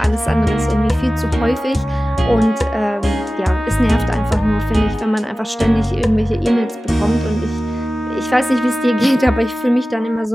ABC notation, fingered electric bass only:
X:1
M:4/4
L:1/16
Q:"Swing 16ths" 1/4=70
K:Ebm
V:1 name="Fingered electric bass" clef=bass
z E,, D,,2 E,,3 z D,,2 B,,, z4 z | z A,,, B,,,2 A,,,3 z3 G,,,2 G,,,2 z2 | E,,16 |]